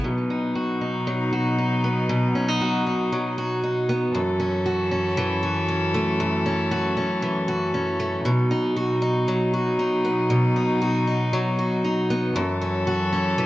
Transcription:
Already playing: steel-string acoustic guitar B3
0.04 steel-string acoustic guitar B2, string quartet B2 F#3 D#4
0.30 steel-string acoustic guitar D#4
0.55 steel-string acoustic guitar F#4
0.81 steel-string acoustic guitar D#4
1.07 steel-string acoustic guitar F#3
1.33 steel-string acoustic guitar F#4
1.58 steel-string acoustic guitar D#4
1.84 steel-string acoustic guitar B3
2.09 steel-string acoustic guitar B2
2.35 steel-string acoustic guitar C#4
2.48 steel-string acoustic guitar D#4
2.61 steel-string acoustic guitar F#4
2.87 steel-string acoustic guitar D#4
3.12 steel-string acoustic guitar F#3
3.38 steel-string acoustic guitar F#4
3.64 steel-string acoustic guitar D#4
3.89 steel-string acoustic guitar B3
4.14 string quartet F#2 E3 A4, steel-string acoustic guitar F#2
4.40 steel-string acoustic guitar C#4
4.66 steel-string acoustic guitar F#4
4.91 steel-string acoustic guitar C#4
5.17 steel-string acoustic guitar E3
5.43 steel-string acoustic guitar F#4
5.68 steel-string acoustic guitar C#4
5.94 steel-string acoustic guitar A3
6.20 steel-string acoustic guitar F#2
6.46 steel-string acoustic guitar C#4
6.71 steel-string acoustic guitar F#4
6.97 steel-string acoustic guitar C#4
7.22 steel-string acoustic guitar E3
7.48 steel-string acoustic guitar F#4
7.74 steel-string acoustic guitar C#4
8.00 steel-string acoustic guitar A3
8.25 string quartet B2 F#3 D#4, steel-string acoustic guitar B2
8.51 steel-string acoustic guitar D#4
8.77 steel-string acoustic guitar F#4
9.02 steel-string acoustic guitar D#4
9.28 steel-string acoustic guitar F#3
9.54 steel-string acoustic guitar F#4
9.79 steel-string acoustic guitar D#4
10.05 steel-string acoustic guitar B3
10.30 steel-string acoustic guitar B2
10.56 steel-string acoustic guitar D#4
10.82 steel-string acoustic guitar F#4
11.07 steel-string acoustic guitar D#4
11.33 steel-string acoustic guitar F#3
11.59 steel-string acoustic guitar F#4
11.84 steel-string acoustic guitar D#4
12.10 steel-string acoustic guitar B3
12.35 string quartet F#2 E3 A4, steel-string acoustic guitar F#2
12.62 steel-string acoustic guitar C#4
12.87 steel-string acoustic guitar F#4
13.13 steel-string acoustic guitar C#4
13.38 steel-string acoustic guitar E3

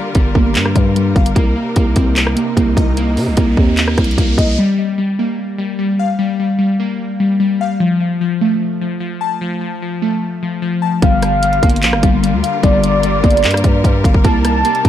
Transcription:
Already playing: string section D3 G3 F4 A#4, synth keys G3 F5
0.15 808-style bass G1, synth keys G3, kick, closed hi-hat
0.35 808-style bass G1, synth keys A#3, kick
0.55 808-style bass G2, clap, closed hi-hat
0.66 cross-stick
0.75 808-style bass G2, synth keys G3, kick, closed hi-hat
0.96 synth keys G3, closed hi-hat
1.16 808-style bass G1, synth keys F5, kick, closed hi-hat
1.26 closed hi-hat
1.35 808-style bass C2, string section C3 D#4, synth keys A#3, kick, closed hi-hat, riser
1.56 synth keys A#3
1.76 808-style bass C2, synth keys A#3, kick, closed hi-hat
1.96 808-style bass C2, synth keys C4, kick, closed hi-hat
2.16 clap, closed hi-hat
2.27 cross-stick
2.36 synth keys A#3, closed hi-hat
2.57 808-style bass C2, synth keys A#3, kick, closed hi-hat
2.77 808-style bass C2, synth keys D#5, kick, closed hi-hat
2.97 synth keys A#3, closed hi-hat
3.17 808-style bass C3, synth keys A#3, open hi-hat
3.27 808-style bass C2
3.37 808-style bass C2, synth keys A#3, kick, closed hi-hat
3.57 808-style bass D#2, synth keys C4, kick
3.77 clap, closed hi-hat
3.88 cross-stick
3.98 808-style bass C2, synth keys A#3, kick, cross-stick, closed hi-hat
4.04 closed hi-hat
4.11 closed hi-hat
4.17 808-style bass C2, synth keys A#3, kick, closed hi-hat
4.38 808-style bass C2, synth keys D#5, kick, closed hi-hat
4.58 synth keys G3
4.78 synth keys G3
4.98 synth keys G3
5.19 synth keys A#3
5.58 synth keys G3
5.79 synth keys G3
5.99 synth keys F5
6.19 synth keys G3
6.40 synth keys G3
6.59 synth keys G3
6.80 synth keys A#3
7.20 synth keys G3
7.40 synth keys G3
7.61 synth keys F5
7.80 synth keys F3
8.00 synth keys F3
8.21 synth keys F3
8.41 synth keys A3
8.81 synth keys F3
9.00 synth keys F3
9.21 synth keys A5
9.41 synth keys F3
9.61 synth keys F3
9.82 synth keys F3
10.02 synth keys A3
10.43 synth keys F3
10.62 synth keys F3
10.82 synth keys A5
11.02 808-style bass G1, string section D3 G3 F4 A#4, synth keys G3, soft synth lead F5, kick, closed hi-hat
11.22 synth keys G3, cross-stick, closed hi-hat
11.43 synth keys G3, closed hi-hat
11.53 closed hi-hat
11.63 808-style bass G1, synth keys A#3, kick, closed hi-hat
11.70 closed hi-hat
11.76 closed hi-hat
11.83 808-style bass A#1, clap, closed hi-hat
11.93 808-style bass G1, cross-stick
12.03 808-style bass G1, synth keys G3, kick, closed hi-hat
12.23 synth keys G3, closed hi-hat
12.33 808-style bass D2
12.43 synth keys F5, closed hi-hat
12.63 808-style bass G1, synth keys G3, soft synth lead D5, kick, closed hi-hat
12.84 synth keys G3, closed hi-hat
13.03 synth keys G3, closed hi-hat
13.24 808-style bass G1, synth keys A#3, kick, closed hi-hat
13.31 closed hi-hat
13.37 closed hi-hat
13.44 808-style bass G2, clap, closed hi-hat
13.51 cross-stick, closed hi-hat
13.57 closed hi-hat
13.64 808-style bass G2, synth keys G3, kick, closed hi-hat
13.84 808-style bass G2, synth keys G3, kick, closed hi-hat
14.04 808-style bass G1, synth keys F5, kick, closed hi-hat
14.14 kick
14.24 808-style bass C2, string section C3 D#4, synth keys A#3, soft synth lead A5, kick, closed hi-hat
14.44 synth keys A#3, cross-stick, closed hi-hat
14.65 synth keys A#3, closed hi-hat
14.75 closed hi-hat
14.85 808-style bass C2, synth keys C4, kick, closed hi-hat

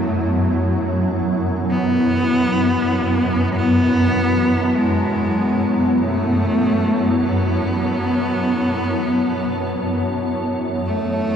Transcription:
Already playing: synth drone F#2 F#3, ambient pad F#3 B3 E4 C#5 A5, cello A3
1.07 ambient pad B3
1.70 cello B3
2.64 ambient pad A5
3.55 cello B3
4.73 cello G#3, ambient pad C#5
5.98 cello A3
7.20 cello B3
10.86 cello A3

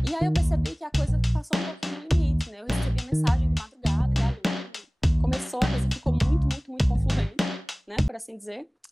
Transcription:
0.07 closed hi-hat
0.21 fingered electric bass D#3
0.36 fingered electric bass D#2, kick, closed hi-hat
0.66 closed hi-hat
0.94 fingered electric bass C#2, closed hi-hat
1.08 fingered electric bass A#1
1.24 closed hi-hat
1.53 snare, closed hi-hat
1.83 snare, closed hi-hat
2.11 fingered electric bass D#2, kick, closed hi-hat
2.41 closed hi-hat
2.69 fingered electric bass A#1, snare, closed hi-hat
2.98 closed hi-hat
3.12 fingered electric bass D#3
3.27 fingered electric bass D#2, kick, closed hi-hat
3.57 closed hi-hat
3.85 fingered electric bass D#2, closed hi-hat
4.00 fingered electric bass C2
4.16 snare, closed hi-hat
4.45 snare, closed hi-hat
4.74 closed hi-hat
5.03 fingered electric bass D#2, kick, closed hi-hat
5.33 snare, closed hi-hat
5.62 fingered electric bass C2, snare, closed hi-hat
5.91 closed hi-hat
6.06 fingered electric bass D#2
6.20 fingered electric bass C#2, kick, closed hi-hat
6.51 closed hi-hat
6.80 fingered electric bass C2, kick, closed hi-hat
6.95 fingered electric bass G#1
7.10 snare, closed hi-hat
7.39 snare, closed hi-hat
7.69 closed hi-hat
7.98 fingered electric bass C#2, kick, closed hi-hat

